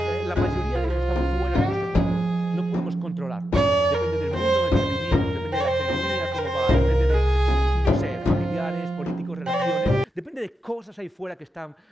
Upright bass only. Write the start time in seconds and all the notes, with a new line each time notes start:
Already playing: F2
0.36 C2
1.55 F3
1.95 F3
3.54 F2
4.73 F2
5.12 F2
6.69 C2
7.88 F3
8.27 F3
9.86 C3